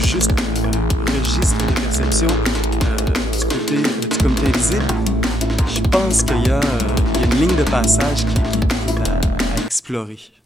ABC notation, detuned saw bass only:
X:1
M:4/4
L:1/8
Q:1/4=173
K:C
V:1 name="Detuned saw bass" clef=bass
A,,,4 A,,,3 B,,, | A,,, A,,,2 C,, A,,,4- | A,,,4 z4 | A,,, A,,,2 C,, z4 |
z6 z B,,, | A,,, A,,,2 C,, z4 | z4 E,,,3 z |]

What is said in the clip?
juste euh, registre de perception du côté du comité invisible, je pense qu'il y, euh, y, a une ligne de passage qui, qui, est à, explorer.